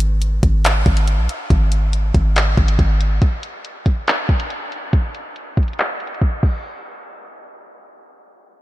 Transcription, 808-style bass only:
0.00 0.40 G#1 loud
0.43 0.84 G#1 loud
0.86 1.20 G#1 loud
1.18 1.28 A#1 loud
1.50 2.12 G#1 loud
2.15 2.56 G#1 loud
2.57 2.78 G#1 loud
2.79 3.20 G#1 loud

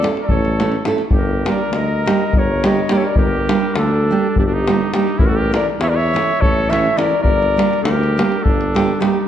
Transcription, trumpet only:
0.22 0.29 A#4 medium
0.27 0.84 A4 medium
1.14 1.48 G4 medium
1.47 1.74 A#4 medium
1.74 2.37 A#4 medium
2.37 2.68 A#4 medium
2.66 2.94 C#5 medium
2.93 2.99 A#4 medium
2.98 3.05 A4 medium
3.03 3.16 A#4 medium
3.18 3.77 G4 medium
3.76 4.37 D4 medium
4.39 4.45 D4 medium
4.45 4.55 D4 medium
4.54 4.94 D#4 medium
4.96 5.19 D#4 medium
5.18 5.28 E4 medium
5.27 5.38 F#4 medium
5.36 5.54 G4 medium
5.55 5.66 A#4 medium
5.82 5.91 C#5 medium
5.90 5.97 A#4 medium
5.95 6.42 C#5 medium
6.41 6.73 A4 medium
6.71 6.99 C#5 medium
6.98 7.22 A#4 medium
7.23 7.80 A#4 medium
7.84 8.45 G4 medium
8.43 9.03 D4 medium
9.01 9.27 D#4 medium

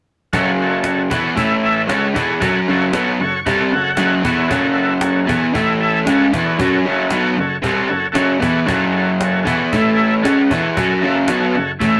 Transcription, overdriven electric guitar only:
0.33 1.11 F#2 medium
0.33 1.10 C#3 medium
0.33 1.11 F#3 loud
1.10 1.35 E3 loud
1.10 1.36 B3 medium
1.10 1.37 E4 medium
1.36 1.87 A2 medium
1.36 1.88 E3 medium
1.36 1.89 A3 medium
1.87 2.14 C#3 medium
1.87 2.14 G#3 medium
1.87 2.15 C#4 medium
2.14 2.40 E3 medium
2.14 2.41 B3 medium
2.14 2.41 E4 medium
2.40 2.67 F#3 medium
2.40 2.67 C#4 loud
2.40 2.68 F#4 medium
2.68 2.93 F#2 medium
2.68 2.92 C#3 loud
2.68 2.93 F#3 loud
2.93 3.19 B2 medium
2.93 3.20 F#3 medium
2.93 3.20 B3 loud
3.19 3.41 F#2 medium
3.19 3.42 C#3 medium
3.46 3.72 C3 medium
3.46 3.72 G3 medium
3.46 3.72 C4 loud
3.72 3.93 F#2 medium
3.72 3.93 C#3 medium
3.98 4.24 F#2 loud
3.98 4.22 C#3 loud
3.98 4.24 F#3 loud
4.23 4.49 E3 medium
4.23 4.50 B3 medium
4.23 4.50 E4 medium
4.49 5.27 F#2 medium
4.49 5.27 C#3 loud
4.49 5.27 F#3 loud
5.27 5.53 E3 medium
5.27 5.54 B3 loud
5.27 5.54 E4 medium
5.54 6.05 A2 loud
5.54 6.06 E3 medium
5.54 6.07 A3 loud
6.05 6.32 C#3 medium
6.05 6.32 G#3 medium
6.05 6.33 C#4 medium
6.33 6.58 E3 medium
6.33 6.59 B3 medium
6.33 6.59 E4 medium
6.59 6.85 F#3 medium
6.59 6.85 C#4 medium
6.59 6.86 F#4 loud
6.85 7.11 F#2 medium
6.85 7.11 C#3 medium
6.85 7.11 F#3 loud
7.12 7.36 B2 medium
7.12 7.37 F#3 loud
7.12 7.38 B3 loud
7.36 7.58 F#2 medium
7.36 7.58 C#3 medium
7.62 7.88 C3 medium
7.62 7.89 G3 medium
7.62 7.89 C4 loud
7.89 8.11 F#2 medium
7.89 8.11 C#3 medium
8.14 8.41 F#2 medium
8.14 8.40 C#3 medium
8.14 8.40 F#3 medium
8.40 8.67 E3 medium
8.40 8.67 B3 medium
8.40 8.68 E4 medium
8.66 9.45 F#2 medium
8.66 9.44 C#3 loud
8.66 9.45 F#3 loud
9.45 9.71 E3 medium
9.45 9.71 B3 loud
9.45 9.72 E4 loud
9.73 10.24 A2 medium
9.73 10.25 E3 medium
9.73 10.25 A3 loud
10.25 10.50 C#3 medium
10.25 10.51 G#3 medium
10.25 10.51 C#4 medium
10.52 10.76 E3 medium
10.52 10.77 B3 medium
10.52 10.78 E4 medium
10.77 11.02 F#3 medium
10.77 11.03 C#4 loud
10.77 11.03 F#4 loud
11.01 11.28 F#2 medium
11.01 11.28 C#3 medium
11.01 11.28 F#3 loud
11.29 11.54 B2 medium
11.29 11.55 F#3 loud
11.29 11.55 B3 loud
11.55 11.76 F#2 medium
11.55 11.76 C#3 medium
11.80 11.99 A2 medium
11.80 11.99 E3 loud
11.80 11.99 A3 medium

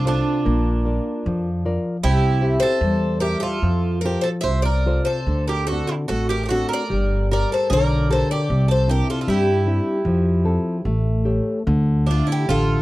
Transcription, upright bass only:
0.00 0.19 C2 medium
0.46 0.98 A#1 medium
1.26 1.76 F2 medium
2.04 2.54 C2 medium
2.81 3.34 E2 loud
3.62 4.16 F2 medium
4.44 4.98 C2 medium
5.26 5.80 D2 medium
6.09 6.62 A1 medium
6.91 7.43 G1 medium
7.71 8.22 B1 medium
8.50 9.00 C2 medium
9.28 9.78 G2 medium
10.05 10.56 F2 medium
10.85 11.38 A1 medium
11.67 12.20 D2 loud
12.49 12.75 A1 medium

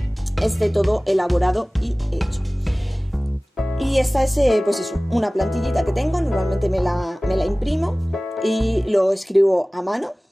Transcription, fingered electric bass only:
0.00 0.15 G#1 loud
0.17 0.38 F#1 medium
0.39 0.82 E2 loud
1.30 1.52 B1 loud
1.76 1.98 A1 loud
2.00 2.20 G#1 medium
2.21 3.08 F#1 medium
3.13 3.35 C#2 loud
3.59 3.81 B1 medium
3.83 4.03 A1 medium
4.04 4.47 G#1 medium
4.95 5.17 E2 loud
5.41 5.63 D#2 medium
5.65 5.85 C#2 medium
5.87 6.73 B1 medium
6.78 7.00 A1 loud
7.23 7.45 G#1 loud
7.47 7.67 F#1 medium
7.69 8.12 E2 loud
8.60 8.82 B1 loud

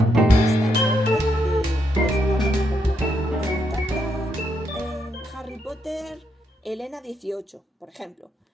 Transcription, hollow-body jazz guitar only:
0.17 0.73 A3 medium
0.17 0.73 D#4 medium
0.17 0.73 G4 medium
0.17 0.73 C5 medium
1.96 2.52 G3 medium
1.96 2.53 A#3 medium
1.96 2.53 D#4 medium
3.01 3.28 D#3 soft
3.01 3.28 G3 medium
3.01 3.28 C#4 soft
3.01 3.28 E4 medium
3.31 3.69 D3 soft
3.31 3.69 F#3 soft
3.31 3.70 C4 soft
3.31 3.70 D#4 medium
3.91 4.80 G3 soft
3.91 4.80 C4 soft
3.91 4.80 D#4 medium
6.00 6.13 G3 medium
6.00 6.13 A#3 medium
6.00 6.14 D#4 medium
7.04 7.31 D3 medium
7.04 7.31 F#3 medium
7.04 7.32 C4 medium
7.04 7.32 D#4 medium

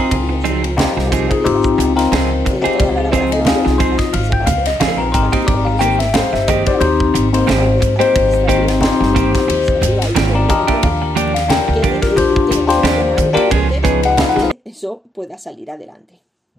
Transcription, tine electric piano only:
0.00 0.69 C4 medium
0.00 0.69 D#4 medium
0.00 0.70 F4 medium
0.00 0.70 G#4 medium
0.00 1.61 A#4 medium
0.77 1.25 C4 medium
0.77 1.25 D#4 medium
0.77 1.25 F4 medium
0.77 1.25 G4 loud
1.30 1.43 C4 medium
1.30 1.43 D#4 medium
1.30 1.44 F4 medium
1.30 1.44 G#4 medium
1.45 1.92 C4 medium
1.45 1.92 D#4 medium
1.45 1.92 F4 medium
1.45 1.92 G4 medium
1.96 2.57 C4 medium
1.96 2.57 D#4 medium
1.96 2.57 F4 medium
1.96 2.57 A#4 loud
2.61 3.07 C4 medium
2.61 3.07 D#4 medium
2.61 3.08 F4 medium
2.61 3.08 G4 loud
3.00 3.11 G#4 medium
3.11 3.43 C4 medium
3.11 3.43 D#4 medium
3.11 3.43 F4 medium
3.11 3.43 G#4 medium
3.11 3.31 C5 medium
3.33 3.47 D#5 medium
3.46 4.69 C4 medium
3.46 4.69 D#4 medium
3.46 4.69 F4 medium
3.46 3.63 G#4 medium
3.46 3.65 F5 medium
3.64 3.79 G#4 soft
3.78 3.97 C5 medium
3.98 4.13 D#5 medium
4.13 4.31 F5 medium
4.33 4.47 G5 medium
4.46 4.64 F5 medium
4.67 4.80 D#5 medium
4.80 4.98 F5 medium
4.97 5.13 C4 medium
4.97 5.13 D#4 medium
4.97 5.13 F4 medium
4.97 5.14 G#4 medium
4.97 5.13 A#4 medium
5.12 6.06 C4 medium
5.12 6.06 D#4 medium
5.12 6.06 G4 medium
5.12 6.07 A#4 medium
5.12 5.31 C5 medium
5.32 5.47 D#5 medium
5.47 5.65 D5 medium
5.65 5.80 F5 medium
5.79 5.98 G5 loud
5.99 6.13 E5 medium
6.14 6.61 C4 medium
6.14 6.61 D#4 medium
6.14 6.62 G4 medium
6.14 6.62 C5 medium
6.14 6.32 F5 medium
6.33 6.47 E5 medium
6.48 6.66 D#5 medium
6.66 6.78 C4 medium
6.66 6.79 D#4 medium
6.66 6.79 G4 medium
6.66 6.79 C5 medium
6.66 6.81 D5 medium
6.79 7.27 C4 medium
6.79 7.28 D#4 medium
6.79 7.28 G4 medium
6.79 7.28 C5 medium
7.33 7.93 C4 medium
7.33 7.93 D#4 medium
7.33 7.94 G4 medium
7.33 7.94 C5 medium
8.00 8.44 C4 medium
8.00 8.44 D#4 medium
8.00 8.44 G4 medium
8.00 8.45 C5 loud
8.48 8.79 C4 medium
8.48 8.79 D#4 medium
8.48 8.80 G4 medium
8.48 8.79 C5 medium
8.81 10.05 C4 medium
8.81 10.05 D#4 medium
8.81 10.05 G4 medium
8.81 10.05 C5 loud
10.34 10.49 C4 medium
10.34 10.49 D#4 medium
10.34 10.49 G4 medium
10.34 10.49 A#4 medium
10.34 10.49 D5 medium
10.49 11.42 D4 medium
10.49 11.42 F4 medium
10.49 11.42 G4 medium
10.49 11.01 A#4 medium
10.49 10.68 D#5 medium
10.69 10.83 E5 medium
10.83 11.01 F5 medium
11.02 11.16 A#4 soft
11.17 11.35 D5 medium
11.34 11.49 F5 medium
11.48 11.96 D4 medium
11.48 11.97 F4 medium
11.48 11.97 G4 medium
11.48 11.97 A#4 medium
11.48 12.80 G5 medium
12.01 12.15 D4 medium
12.01 12.15 F4 medium
12.01 12.15 G4 medium
12.01 12.16 A#4 medium
12.16 12.64 D4 medium
12.16 12.64 F4 medium
12.16 12.64 G4 medium
12.16 12.64 C5 medium
12.67 13.28 D4 medium
12.67 13.29 F4 medium
12.67 13.29 G4 medium
12.67 13.29 C5 loud
13.33 13.49 D4 loud
13.33 13.50 F4 loud
13.33 13.50 G4 medium
13.33 13.50 A#4 loud
13.83 14.14 D#4 medium
13.83 14.14 F4 medium
13.83 14.15 G#4 medium
13.83 14.15 B4 medium
14.05 14.19 F#5 medium
14.17 14.52 D#4 medium
14.17 14.52 F4 medium
14.17 14.52 G#4 medium
14.17 14.52 B4 medium
14.17 14.30 F5 medium
14.29 14.40 F#5 medium
14.43 14.52 F5 medium

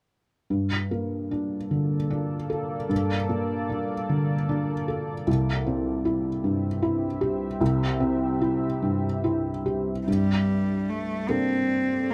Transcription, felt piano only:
0.50 2.87 G2 soft
0.91 1.55 A#3 soft
1.31 1.95 D4 soft
1.71 2.35 D3 soft
2.10 2.75 D4 soft
2.50 3.14 A4 soft
2.89 5.23 G2 soft
3.29 3.94 A#3 soft
3.70 4.33 D4 soft
4.09 4.72 D3 soft
4.49 5.12 D4 soft
4.88 5.28 A4 soft
5.27 7.56 C2 soft
5.66 6.28 C4 soft
6.05 6.67 E4 soft
6.44 7.06 G2 soft
6.82 7.45 E4 soft
7.21 7.84 G4 soft
7.61 10.03 C2 soft
8.00 8.65 C4 soft
8.41 9.06 E4 soft
8.82 9.48 G2 soft
9.24 9.91 E4 soft
9.66 10.08 G4 soft
10.07 11.25 G2 soft
11.29 12.14 A#3 soft
11.29 12.14 D4 soft
11.29 12.14 A4 soft

